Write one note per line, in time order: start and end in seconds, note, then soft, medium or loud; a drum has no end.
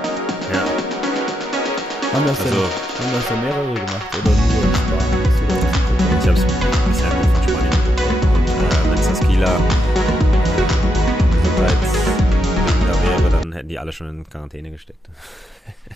0.00 0.23 F#1 loud
0.00 0.25 F#3 medium
0.00 0.27 F#3 medium
0.00 0.25 C#4 medium
0.00 0.27 D#4 medium
0.00 3.22 D#4 medium
0.00 0.13 D#4 medium
0.00 0.25 G#4 medium
0.00 0.27 A#4 medium
0.00 3.22 A#5 medium
0.04 snare medium
0.04 open hi-hat medium
0.17 closed hi-hat soft
0.29 0.60 G#1 loud
0.29 0.37 F#3 medium
0.29 0.63 F#3 medium
0.29 3.23 G#3 medium
0.29 3.23 B3 medium
0.29 0.63 D#4 medium
0.29 3.23 F#4 medium
0.29 0.63 A#4 medium
0.29 kick loud
0.29 snare loud
0.29 closed hi-hat medium
0.41 snare medium
0.41 closed hi-hat soft
0.54 0.66 C#4 loud
0.54 snare medium
0.54 open hi-hat loud
0.66 0.75 F#1 loud
0.66 0.76 F#3 medium
0.66 0.76 D#4 medium
0.66 0.76 A#4 medium
0.66 snare medium
0.66 closed hi-hat soft
0.78 0.87 F#3 medium
0.78 1.13 F#3 medium
0.78 1.13 D#4 medium
0.78 1.13 A#4 medium
0.78 kick loud
0.78 snare medium
0.78 closed hi-hat medium
0.91 snare medium
0.91 closed hi-hat soft
1.03 1.21 G#1 medium
1.03 1.15 C#4 loud
1.03 snare loud
1.03 open hi-hat medium
1.16 1.26 F#3 medium
1.16 1.26 D#4 medium
1.16 1.26 A#4 medium
1.16 snare medium
1.16 closed hi-hat soft
1.28 1.60 G#1 medium
1.28 1.37 F#3 medium
1.28 1.62 F#3 medium
1.28 1.62 D#4 medium
1.28 1.62 A#4 medium
1.28 kick loud
1.28 snare loud
1.28 closed hi-hat medium
1.41 snare medium
1.41 closed hi-hat soft
1.53 1.65 C#4 loud
1.53 snare medium
1.53 open hi-hat medium
1.65 1.83 G#1 loud
1.65 1.76 F#3 medium
1.65 1.76 D#4 medium
1.65 1.76 A#4 medium
1.65 snare medium
1.65 closed hi-hat soft
1.78 1.86 F#3 medium
1.78 2.12 F#3 medium
1.78 2.12 D#4 medium
1.78 2.12 A#4 medium
1.78 kick loud
1.78 snare loud
1.78 closed hi-hat medium
1.90 2.21 G#1 loud
1.90 snare medium
1.90 closed hi-hat soft
2.02 2.14 C#4 loud
2.02 snare loud
2.02 open hi-hat medium
2.15 2.25 F#3 medium
2.15 2.25 D#4 medium
2.15 2.25 A#4 medium
2.15 snare medium
2.15 closed hi-hat soft
2.27 2.59 G#1 loud
2.27 2.36 F#3 medium
2.27 2.50 F#3 medium
2.27 2.50 D#4 medium
2.27 2.50 A#4 medium
2.27 kick loud
2.27 snare loud
2.27 closed hi-hat medium
2.34 snare medium
2.40 snare medium
2.40 closed hi-hat soft
2.46 snare medium
2.52 2.61 F#3 medium
2.52 2.75 F#3 medium
2.52 2.75 D#4 medium
2.52 2.75 A#4 medium
2.52 snare loud
2.52 open hi-hat loud
2.58 snare medium
2.65 2.73 F#1 loud
2.65 snare loud
2.65 closed hi-hat soft
2.71 snare loud
2.77 2.85 F#3 medium
2.77 3.00 F#3 medium
2.77 3.00 D#4 medium
2.77 3.00 A#4 medium
2.77 kick loud
2.77 snare loud
2.77 closed hi-hat medium
2.83 snare medium
2.89 snare loud
2.89 closed hi-hat soft
2.95 snare medium
3.01 3.19 G#1 medium
3.01 3.10 F#3 medium
3.01 3.24 F#3 medium
3.01 3.24 D#4 medium
3.01 3.24 A#4 medium
3.01 snare loud
3.01 open hi-hat medium
3.08 snare loud
3.14 snare medium
3.14 closed hi-hat soft
3.20 snare loud
3.26 3.35 F#3 medium
3.51 3.60 F#3 medium
3.76 3.85 F#3 medium
3.89 clap medium
4.01 4.09 F#3 medium
4.13 clap loud
4.25 4.57 B1 loud
4.25 4.60 B2 medium
4.25 4.34 F#3 medium
4.25 8.18 B3 medium
4.25 4.60 B3 medium
4.25 8.18 C#4 medium
4.25 12.15 F#4 medium
4.25 4.60 F#4 medium
4.25 4.60 C#5 medium
4.25 kick loud
4.25 closed hi-hat medium
4.25 ride medium
4.25 crash loud
4.25 impact medium
4.38 4.47 C#4 medium
4.38 closed hi-hat soft
4.50 open hi-hat loud
4.50 ride medium
4.50 low conga medium
4.63 4.72 F#1 loud
4.63 5.96 B2 medium
4.63 4.75 F#3 medium
4.63 5.96 B3 medium
4.63 5.96 F#4 medium
4.63 5.96 C#5 medium
4.63 closed hi-hat soft
4.75 kick loud
4.75 clap loud
4.75 closed hi-hat medium
4.88 4.96 F#4 medium
4.88 closed hi-hat soft
4.88 high conga medium
5.00 5.18 B1 medium
5.00 open hi-hat loud
5.00 ride medium
5.13 5.18 F#3 medium
5.13 closed hi-hat soft
5.25 5.56 B1 medium
5.25 5.37 B4 medium
5.25 kick loud
5.25 closed hi-hat medium
5.25 ride medium
5.37 closed hi-hat soft
5.50 5.58 F#3 medium
5.50 open hi-hat loud
5.50 ride medium
5.50 high conga medium
5.62 5.79 B1 loud
5.62 closed hi-hat soft
5.62 low conga loud
5.74 5.79 C#4 medium
5.74 kick loud
5.74 clap loud
5.74 closed hi-hat medium
5.74 ride medium
5.87 6.18 B1 medium
5.87 closed hi-hat soft
5.99 6.12 B2 loud
5.99 6.04 F#3 loud
5.99 6.12 B3 medium
5.99 6.12 F#4 medium
5.99 6.12 B4 loud
5.99 open hi-hat medium
5.99 ride medium
6.11 cross-stick medium
6.11 closed hi-hat soft
6.11 high conga loud
6.11 low conga medium
6.24 6.55 B1 loud
6.24 6.58 B2 medium
6.24 6.58 B3 medium
6.24 6.58 F#4 medium
6.24 6.36 F#4 medium
6.24 6.58 C#5 medium
6.24 kick loud
6.24 closed hi-hat medium
6.24 ride medium
6.37 6.48 F#3 loud
6.37 closed hi-hat soft
6.48 open hi-hat loud
6.48 ride medium
6.48 low conga medium
6.61 6.70 F#1 loud
6.61 7.95 B2 medium
6.61 7.95 B3 medium
6.61 7.95 F#4 medium
6.61 6.66 B4 loud
6.61 7.95 C#5 medium
6.61 closed hi-hat soft
6.73 kick loud
6.73 clap loud
6.73 closed hi-hat medium
6.73 ride medium
6.86 6.91 F#3 medium
6.86 closed hi-hat soft
6.86 high conga medium
6.98 7.16 B1 medium
6.98 open hi-hat loud
6.98 ride medium
7.11 7.16 C#4 medium
7.11 closed hi-hat soft
7.23 7.55 B1 medium
7.23 7.35 F#3 medium
7.23 kick loud
7.23 closed hi-hat medium
7.23 ride medium
7.36 clap soft
7.36 closed hi-hat soft
7.36 low conga medium
7.48 7.53 F#4 medium
7.48 open hi-hat loud
7.48 ride medium
7.48 high conga medium
7.61 7.78 B1 medium
7.61 closed hi-hat soft
7.73 7.78 F#3 medium
7.73 kick loud
7.73 clap loud
7.73 closed hi-hat medium
7.73 ride medium
7.85 8.16 B1 loud
7.85 closed hi-hat soft
7.97 8.10 G#2 loud
7.97 8.10 B3 medium
7.97 8.10 F#4 medium
7.97 8.10 B4 loud
7.97 8.06 B4 loud
7.97 open hi-hat loud
7.97 ride medium
8.10 cross-stick medium
8.10 closed hi-hat soft
8.10 high conga medium
8.22 8.54 G#1 loud
8.22 8.57 G#2 medium
8.22 8.31 F#3 medium
8.22 12.15 G#3 medium
8.22 8.57 G#3 medium
8.22 13.44 D#4 medium
8.22 8.57 F#4 medium
8.22 12.15 B4 medium
8.22 8.57 B4 medium
8.22 12.15 A#5 medium
8.22 kick loud
8.22 closed hi-hat medium
8.22 ride medium
8.35 8.43 B3 medium
8.35 closed hi-hat soft
8.47 open hi-hat loud
8.47 ride medium
8.47 low conga medium
8.60 8.68 F#1 medium
8.60 9.93 G#2 medium
8.60 8.71 F#3 medium
8.60 9.93 G#3 medium
8.60 9.93 F#4 medium
8.60 9.93 B4 medium
8.60 closed hi-hat soft
8.72 kick loud
8.72 clap loud
8.72 closed hi-hat medium
8.72 ride medium
8.84 8.93 D#4 medium
8.84 closed hi-hat soft
8.84 high conga loud
8.97 9.14 G#1 loud
8.97 open hi-hat loud
8.97 ride medium
9.09 9.14 F#3 medium
9.09 closed hi-hat soft
9.21 9.53 G#1 medium
9.21 9.33 F#4 medium
9.21 kick loud
9.21 closed hi-hat medium
9.21 ride medium
9.34 closed hi-hat soft
9.46 9.55 F#3 medium
9.46 open hi-hat loud
9.46 ride medium
9.46 high conga medium
9.59 9.76 G#1 medium
9.59 closed hi-hat soft
9.59 low conga medium
9.71 9.76 B3 medium
9.71 kick loud
9.71 clap loud
9.71 closed hi-hat medium
9.71 ride medium
9.84 10.15 G#1 loud
9.84 closed hi-hat soft
9.96 10.09 G#2 loud
9.96 10.01 F#3 loud
9.96 10.09 G#3 medium
9.96 10.09 F#4 medium
9.96 10.09 A#4 loud
9.96 open hi-hat loud
9.96 ride medium
10.08 cross-stick medium
10.08 closed hi-hat soft
10.08 high conga medium
10.08 low conga medium
10.21 10.52 G#1 medium
10.21 10.55 G#2 medium
10.21 10.55 G#3 medium
10.21 10.33 D#4 medium
10.21 10.55 F#4 medium
10.21 10.55 B4 medium
10.21 kick loud
10.21 closed hi-hat medium
10.21 ride medium
10.33 10.45 F#3 loud
10.33 closed hi-hat soft
10.45 open hi-hat loud
10.45 ride medium
10.45 low conga medium
10.58 10.67 F#1 medium
10.58 11.91 G#2 medium
10.58 11.91 G#3 medium
10.58 10.63 F#4 loud
10.58 11.91 F#4 medium
10.58 11.91 B4 medium
10.58 closed hi-hat soft
10.70 kick loud
10.70 clap loud
10.70 closed hi-hat medium
10.83 10.88 F#3 medium
10.83 closed hi-hat soft
10.83 high conga medium
10.95 11.13 G#1 medium
10.95 open hi-hat loud
10.95 ride medium
11.07 11.13 B3 medium
11.07 closed hi-hat soft
11.20 11.51 D#2 loud
11.20 11.32 F#3 medium
11.20 kick loud
11.20 closed hi-hat medium
11.20 ride medium
11.32 clap soft
11.32 closed hi-hat soft
11.32 low conga medium
11.44 11.50 F#3 medium
11.44 open hi-hat loud
11.44 ride medium
11.44 high conga medium
11.57 11.75 G#1 medium
11.57 11.62 F#3 medium
11.57 closed hi-hat soft
11.69 kick loud
11.69 clap loud
11.69 closed hi-hat medium
11.69 ride medium
11.82 12.13 G#1 medium
11.82 11.94 F#3 loud
11.82 closed hi-hat soft
11.94 12.07 G#3 loud
11.94 12.07 F#4 medium
11.94 11.99 G#4 medium
11.94 12.07 A#4 loud
11.94 open hi-hat loud
11.94 ride medium
12.07 12.15 F#3 medium
12.07 cross-stick medium
12.07 closed hi-hat soft
12.07 high conga medium
12.19 12.50 F#1 loud
12.19 12.28 F#3 medium
12.19 13.44 F#3 medium
12.19 12.53 F#3 medium
12.19 13.44 C#4 medium
12.19 12.53 D#4 medium
12.19 13.44 G#4 medium
12.19 13.44 A#4 medium
12.19 12.53 A#4 medium
12.19 kick loud
12.19 closed hi-hat medium
12.19 ride medium
12.32 12.40 C#4 medium
12.32 closed hi-hat soft
12.44 open hi-hat loud
12.44 ride medium
12.44 low conga medium
12.56 12.65 D#1 medium
12.56 12.68 F#3 medium
12.56 13.44 F#3 medium
12.56 13.44 D#4 medium
12.56 13.44 A#4 medium
12.56 closed hi-hat soft
12.68 kick loud
12.68 clap loud
12.68 closed hi-hat medium
12.68 ride medium
12.81 12.89 D#4 medium
12.81 closed hi-hat soft
12.81 high conga medium
12.93 13.11 F#1 medium
12.93 open hi-hat loud
12.93 ride medium
13.06 13.11 F#3 medium
13.06 closed hi-hat soft
13.18 13.44 F#1 medium
13.18 13.30 F#4 medium
13.18 kick loud
13.18 closed hi-hat medium
13.18 ride medium
13.31 closed hi-hat soft